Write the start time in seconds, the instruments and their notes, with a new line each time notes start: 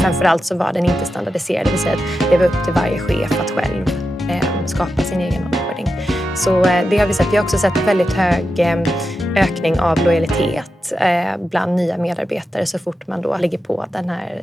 Already playing: upright piano G#3
0.00 fingered electric bass F1, upright piano C#4 F4 C#5, clean electric guitar F4 G#4 C#5, snare
0.86 fingered electric bass F1, upright piano G#3 C#4 F4 C#5, clean electric guitar F4 G#4 C#5, kick, snare, crash
1.64 fingered electric bass G#1, saxophone section D#3 C4 G#4, upright piano G#3 C4 D#4 C5, kick, snare, crash
1.98 fingered electric bass D#2, clean electric guitar D#4, closed hi-hat
2.19 fingered electric bass C2, saxophone section G#3 D#4 C5, upright piano G#3 C4 D#4 G#4, clean electric guitar C4 D#4 G#4 C5, finger snap, snare, closed hi-hat
2.53 fingered electric bass G#1, clean electric guitar F4, kick, closed hi-hat
2.75 fingered electric bass A#1, upright piano G#3 C4 D#4 G#4, clean electric guitar D#4, kick, snare, closed hi-hat
3.09 fingered electric bass G#1, saxophone section A#3 F#4 A#4, kick, closed hi-hat
3.31 saxophone section D#3 C4 G#4, upright piano G#3 C4 D#4 C5, clean electric guitar C4 D#4 G#4 C5, finger snap, snare, closed hi-hat
3.64 fingered electric bass C2, clean electric guitar D#4, kick, closed hi-hat
3.75 fingered electric bass C2
3.86 fingered electric bass C#2, upright piano G#3 C#4 F4 C#5, kick, snare, closed hi-hat
4.19 fingered electric bass G#1, clean electric guitar C#4, closed hi-hat
4.42 fingered electric bass F2, upright piano G#3 C#4 F4 C#5, clean electric guitar C4 F4 G#4 C#5, finger snap, snare, closed hi-hat
4.75 fingered electric bass C#2, clean electric guitar D#4, kick, closed hi-hat
4.87 snare
4.97 upright piano G#3 C#4 F4 C#5, clean electric guitar C#4, kick, snare, closed hi-hat
5.31 fingered electric bass D#2, kick, closed hi-hat
5.53 clean electric guitar C4 F4 G#4 C#5, upright piano A#5, finger snap, snare, closed hi-hat
5.69 upright piano G#5
5.86 fingered electric bass C#2, clean electric guitar D#4, upright piano F5, kick, closed hi-hat
5.98 fingered electric bass D2, upright piano C#5
6.08 fingered electric bass D#2, saxophone section D#3 A#3 F#4, upright piano F#3 A#3 D#4 A#4, kick, snare, closed hi-hat
6.42 fingered electric bass A#1, clean electric guitar F4, closed hi-hat
6.63 saxophone section F#3 D#4 A#4, upright piano F#3 A#3 D#4 A#4, clean electric guitar D#4 F#4 A#4 D#5, finger snap, snare, closed hi-hat
6.97 fingered electric bass G#1, clean electric guitar F#4, kick, closed hi-hat
7.09 fingered electric bass F#1
7.19 fingered electric bass G#1, upright piano F#3 A#3 D#4 G#4, clean electric guitar F4, kick, snare, closed hi-hat
7.52 fingered electric bass F#1, saxophone section F#3 D#4 A#4, kick, closed hi-hat
7.75 saxophone section D#3 A#3 F#4, upright piano F#3 A#3 D#4 A#4, clean electric guitar D#4 F#4 A#4 D#5, finger snap, snare, closed hi-hat
8.09 fingered electric bass A#1, clean electric guitar D#4, kick, closed hi-hat
8.20 fingered electric bass E2
8.30 fingered electric bass F2, upright piano F3 G#3 C#4 G#4, kick, snare, closed hi-hat
8.64 fingered electric bass G#1, clean electric guitar C#4, closed hi-hat
8.85 fingered electric bass G#2, upright piano F3 G#3 C#4 G#4, clean electric guitar C4 F4 G#4 C#5, finger snap, snare, closed hi-hat
9.19 fingered electric bass F2, clean electric guitar A#3, closed hi-hat
9.41 upright piano C#3 F3 G#3 G#4, fingered electric bass F3, clean electric guitar C4, kick, snare, closed hi-hat
9.74 fingered electric bass F2, kick, closed hi-hat
9.96 fingered electric bass F2, upright piano F3 G#3 C#4 D#4, clean electric guitar C#4 F4 G#4 C#5, finger snap, snare, closed hi-hat
10.29 fingered electric bass G#1, upright piano D#3 G#3 C4 G#4, saxophone section D#3 C4 G#4, clean electric guitar D#4 G#4 C5, finger snap, kick, crash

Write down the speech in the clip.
framförallt så var den inte standardiserad, det vill säga att det var upp till varje chef att själv skapa sin egen onboarding. Så eh, det har vi sett. Vi har också sett väldigt hög eh, ökning av lojalitet eh, bland nya medarbetare så fort man då lägger på den här